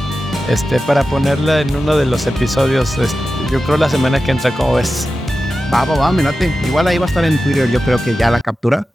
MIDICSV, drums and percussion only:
0, 0, Header, 1, 2, 480
1, 0, Start_track
1, 0, Tempo, 449438
1, 1799, Time_signature, 4, 2, 24, 8
1, 8982, End_track
2, 0, Start_track
2, 0, Title_t, "Drums"
2, 123, Note_on_c, 9, 42, 53
2, 230, Note_off_c, 9, 42, 0
2, 352, Note_on_c, 9, 38, 94
2, 352, Note_on_c, 9, 42, 68
2, 459, Note_off_c, 9, 38, 0
2, 459, Note_off_c, 9, 42, 0
2, 593, Note_on_c, 9, 42, 49
2, 599, Note_on_c, 9, 36, 79
2, 700, Note_off_c, 9, 42, 0
2, 705, Note_off_c, 9, 36, 0
2, 833, Note_on_c, 9, 42, 80
2, 940, Note_off_c, 9, 42, 0
2, 1083, Note_on_c, 9, 36, 82
2, 1085, Note_on_c, 9, 42, 56
2, 1189, Note_off_c, 9, 36, 0
2, 1192, Note_off_c, 9, 42, 0
2, 1322, Note_on_c, 9, 38, 105
2, 1322, Note_on_c, 9, 42, 76
2, 1428, Note_off_c, 9, 38, 0
2, 1428, Note_off_c, 9, 42, 0
2, 1560, Note_on_c, 9, 42, 57
2, 1667, Note_off_c, 9, 42, 0
2, 1804, Note_on_c, 9, 36, 87
2, 1804, Note_on_c, 9, 42, 69
2, 1910, Note_off_c, 9, 42, 0
2, 1911, Note_off_c, 9, 36, 0
2, 2047, Note_on_c, 9, 42, 57
2, 2154, Note_off_c, 9, 42, 0
2, 2282, Note_on_c, 9, 38, 100
2, 2282, Note_on_c, 9, 42, 74
2, 2389, Note_off_c, 9, 38, 0
2, 2389, Note_off_c, 9, 42, 0
2, 2523, Note_on_c, 9, 42, 56
2, 2524, Note_on_c, 9, 36, 75
2, 2630, Note_off_c, 9, 42, 0
2, 2631, Note_off_c, 9, 36, 0
2, 2765, Note_on_c, 9, 42, 76
2, 2871, Note_off_c, 9, 42, 0
2, 3006, Note_on_c, 9, 36, 82
2, 3007, Note_on_c, 9, 42, 55
2, 3113, Note_off_c, 9, 36, 0
2, 3114, Note_off_c, 9, 42, 0
2, 3127, Note_on_c, 9, 38, 30
2, 3233, Note_off_c, 9, 38, 0
2, 3244, Note_on_c, 9, 38, 102
2, 3244, Note_on_c, 9, 42, 73
2, 3350, Note_off_c, 9, 38, 0
2, 3350, Note_off_c, 9, 42, 0
2, 3487, Note_on_c, 9, 42, 58
2, 3594, Note_off_c, 9, 42, 0
2, 3719, Note_on_c, 9, 42, 68
2, 3724, Note_on_c, 9, 36, 94
2, 3825, Note_off_c, 9, 42, 0
2, 3831, Note_off_c, 9, 36, 0
2, 3961, Note_on_c, 9, 42, 49
2, 4067, Note_off_c, 9, 42, 0
2, 4200, Note_on_c, 9, 38, 90
2, 4200, Note_on_c, 9, 42, 73
2, 4307, Note_off_c, 9, 38, 0
2, 4307, Note_off_c, 9, 42, 0
2, 4445, Note_on_c, 9, 36, 76
2, 4451, Note_on_c, 9, 42, 52
2, 4552, Note_off_c, 9, 36, 0
2, 4557, Note_off_c, 9, 42, 0
2, 4682, Note_on_c, 9, 42, 71
2, 4789, Note_off_c, 9, 42, 0
2, 4921, Note_on_c, 9, 42, 61
2, 4923, Note_on_c, 9, 36, 81
2, 5028, Note_off_c, 9, 42, 0
2, 5030, Note_off_c, 9, 36, 0
2, 5049, Note_on_c, 9, 38, 30
2, 5156, Note_off_c, 9, 38, 0
2, 5164, Note_on_c, 9, 38, 100
2, 5164, Note_on_c, 9, 42, 78
2, 5271, Note_off_c, 9, 38, 0
2, 5271, Note_off_c, 9, 42, 0
2, 5401, Note_on_c, 9, 42, 63
2, 5508, Note_off_c, 9, 42, 0
2, 5636, Note_on_c, 9, 42, 76
2, 5641, Note_on_c, 9, 36, 89
2, 5743, Note_off_c, 9, 42, 0
2, 5748, Note_off_c, 9, 36, 0
2, 5881, Note_on_c, 9, 42, 58
2, 5988, Note_off_c, 9, 42, 0
2, 6117, Note_on_c, 9, 38, 102
2, 6117, Note_on_c, 9, 42, 78
2, 6224, Note_off_c, 9, 38, 0
2, 6224, Note_off_c, 9, 42, 0
2, 6356, Note_on_c, 9, 42, 61
2, 6361, Note_on_c, 9, 36, 75
2, 6462, Note_off_c, 9, 42, 0
2, 6468, Note_off_c, 9, 36, 0
2, 6605, Note_on_c, 9, 42, 80
2, 6712, Note_off_c, 9, 42, 0
2, 6845, Note_on_c, 9, 36, 82
2, 6850, Note_on_c, 9, 42, 60
2, 6952, Note_off_c, 9, 36, 0
2, 6957, Note_off_c, 9, 42, 0
2, 7088, Note_on_c, 9, 38, 94
2, 7088, Note_on_c, 9, 42, 76
2, 7195, Note_off_c, 9, 38, 0
2, 7195, Note_off_c, 9, 42, 0
2, 7331, Note_on_c, 9, 42, 56
2, 7438, Note_off_c, 9, 42, 0
2, 7562, Note_on_c, 9, 42, 67
2, 7564, Note_on_c, 9, 36, 95
2, 7669, Note_off_c, 9, 42, 0
2, 7671, Note_off_c, 9, 36, 0
2, 7806, Note_on_c, 9, 42, 55
2, 7913, Note_off_c, 9, 42, 0
2, 8050, Note_on_c, 9, 38, 101
2, 8050, Note_on_c, 9, 42, 74
2, 8156, Note_off_c, 9, 38, 0
2, 8156, Note_off_c, 9, 42, 0
2, 8282, Note_on_c, 9, 36, 72
2, 8285, Note_on_c, 9, 42, 59
2, 8389, Note_off_c, 9, 36, 0
2, 8392, Note_off_c, 9, 42, 0
2, 8519, Note_on_c, 9, 42, 71
2, 8625, Note_off_c, 9, 42, 0
2, 8755, Note_on_c, 9, 42, 60
2, 8757, Note_on_c, 9, 36, 79
2, 8862, Note_off_c, 9, 42, 0
2, 8863, Note_off_c, 9, 36, 0
2, 8982, End_track
0, 0, End_of_file